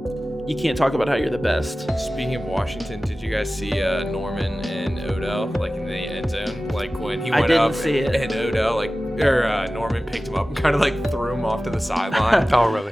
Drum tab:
CC |--------|x-------|--------|--------|
HH |--------|--------|--------|--------|
SD |----o---|----o---|----o---|----o---|
BD |--------|o--o-o--|o--o-oo-|o--o-o--|

CC |--------|--------|--------|
HH |--------|x-xxxx-x|x-xxxx-x|
SD |----o---|----o---|----o---|
BD |o--o-o--|o--o-o--|o--o-oo-|